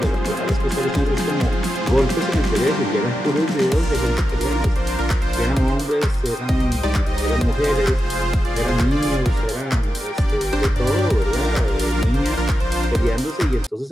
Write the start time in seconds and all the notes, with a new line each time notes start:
Already playing: riser
0.01 F3 G#3 C4 F4 G#4 C5, kick, snare, closed hi-hat
0.14 closed hi-hat
0.26 snare, open hi-hat
0.37 closed hi-hat
0.49 kick, snare, closed hi-hat
0.60 closed hi-hat
0.72 snare, open hi-hat
0.83 closed hi-hat
0.94 G#3 C4 F4 G#4 C5, kick, snare, closed hi-hat
1.06 closed hi-hat
1.18 snare, open hi-hat
1.29 closed hi-hat
1.41 kick, snare, closed hi-hat
1.53 closed hi-hat
1.64 snare, open hi-hat
1.76 closed hi-hat
1.86 G3 C4 D4 F4 G4 A#4 C5, kick, snare, closed hi-hat
1.99 snare, closed hi-hat
2.10 snare, open hi-hat
2.22 snare, closed hi-hat
2.32 G3 C4 F4 G4 C5, kick, snare, closed hi-hat
2.45 snare, closed hi-hat
2.56 snare, open hi-hat
2.68 snare, closed hi-hat
3.26 snare
3.37 snare
3.49 snare
3.60 snare
3.72 A#1 D4 F4 A#4 F5 D6, kick, closed hi-hat, crash
3.83 closed hi-hat
3.95 open hi-hat
4.06 closed hi-hat
4.18 kick, clap, closed hi-hat
4.29 closed hi-hat
4.41 open hi-hat
4.52 closed hi-hat
4.64 kick, closed hi-hat
4.76 A#1 D4 F4 C5, closed hi-hat
4.87 open hi-hat
4.99 A#1 D4 F4 A#4, closed hi-hat
5.10 kick, clap, closed hi-hat
5.22 A#1 D4 F4 C5, closed hi-hat
5.33 open hi-hat
5.45 closed hi-hat
5.56 C2 D#4 G4 C5 G5 D#6, kick, closed hi-hat
5.68 closed hi-hat
5.79 open hi-hat
5.91 closed hi-hat
6.02 kick, clap, closed hi-hat
6.14 closed hi-hat
6.26 open hi-hat
6.37 closed hi-hat
6.49 C2 D#4 G4 D#5, kick, closed hi-hat
6.60 closed hi-hat
6.72 open hi-hat
6.83 C2 D#4 G4 D5, closed hi-hat
6.95 kick, clap, closed hi-hat
7.06 C2 D#4 G4 D#5, closed hi-hat
7.18 open hi-hat
7.41 F1 F4 G#4 C5 F5 C6, kick, closed hi-hat
7.53 closed hi-hat
7.64 open hi-hat
7.76 closed hi-hat
7.87 kick, clap, closed hi-hat
7.99 closed hi-hat
8.10 open hi-hat
8.22 closed hi-hat
8.33 kick, closed hi-hat
8.45 F1 F4 G#4 D5, closed hi-hat
8.56 open hi-hat
8.68 F1 F4 G#4 C5, closed hi-hat
8.79 kick, clap, closed hi-hat
8.91 F1 F4 G#4 D5, closed hi-hat
9.03 open hi-hat
9.14 closed hi-hat
9.26 G1 D4 G4 A#4 G5 D6, kick, closed hi-hat
9.37 closed hi-hat
9.49 open hi-hat
9.60 closed hi-hat
9.72 kick, clap, closed hi-hat
9.83 closed hi-hat
9.95 open hi-hat
10.06 closed hi-hat
10.18 G1 D4 G4 D5, kick, closed hi-hat
10.30 closed hi-hat
10.41 open hi-hat
10.53 G1 D4 G4 C5, closed hi-hat
10.64 kick, clap, closed hi-hat
10.76 G2 D4 G4 D5, closed hi-hat
10.87 open hi-hat
10.99 closed hi-hat
11.10 A#1 D4 F4 A#4 F5, kick, closed hi-hat, ride
11.22 closed hi-hat
11.33 open hi-hat, ride
11.45 closed hi-hat
11.56 kick, clap, closed hi-hat, ride
11.68 closed hi-hat
11.79 open hi-hat, ride
12.03 kick, closed hi-hat, ride
12.14 A#1 D4 F4 C5, closed hi-hat
12.26 open hi-hat, ride
12.37 A#1 D4 F4 A#4, closed hi-hat
12.49 kick, clap, closed hi-hat, ride
12.60 A#1 D4 F4 C5, closed hi-hat
12.72 open hi-hat, ride
12.83 closed hi-hat
12.95 C2 D#4 G4 C5 G5 D#6, kick, closed hi-hat, ride
13.07 closed hi-hat
13.18 open hi-hat, ride
13.30 closed hi-hat
13.41 kick, clap, closed hi-hat, ride
13.53 closed hi-hat